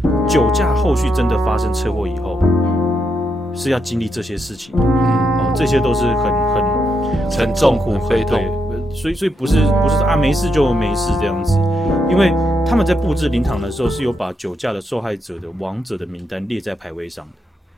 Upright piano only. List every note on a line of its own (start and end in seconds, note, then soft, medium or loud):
0.04 2.41 D#3 soft
0.04 2.41 A#3 soft
0.04 2.41 C4 soft
0.04 2.41 D4 soft
2.42 4.72 F3 soft
2.42 4.78 G3 soft
2.42 4.78 A3 soft
2.42 4.78 C4 soft
2.42 4.78 D#4 soft
4.73 9.49 F3 soft
4.79 6.73 A#3 soft
4.79 6.74 C4 soft
4.84 9.54 C#3 medium
6.75 9.51 A#3 soft
6.75 9.51 C4 soft
9.44 11.84 D3 soft
9.44 11.85 G3 soft
9.50 11.87 A3 soft
9.50 11.87 A#3 soft
9.56 11.89 D4 soft
11.85 14.19 E3 soft
11.85 14.19 G3 soft
11.85 14.19 A#3 soft
11.90 14.19 C4 soft
11.90 14.19 D4 soft
13.05 13.79 E4 soft
13.45 14.06 G4 soft
13.85 14.19 A4 soft